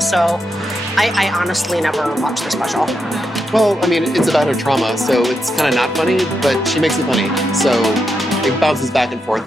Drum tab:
HH |xxxxxxxxxxxxxxxx|xxoxxxoxxxoxxxox|xxoxxxoxxxoxxxox|xxoxxxoxxxoxxxox|
SH |x-xxx-xxx-xxx-xx|----------------|----------------|----------------|
SD |----------------|o---or--o--ro---|o---or--o--ro---|o-o-o-o-o-o-o-o-|

HH |xxoxxxox--------|
SH |----------------|
SD |oooooooo--------|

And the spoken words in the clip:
So I, I honestly never watched the special. Well, I mean, it's about her trauma, so it's kind of not funny, but she makes it funny. So it bounces back and forth.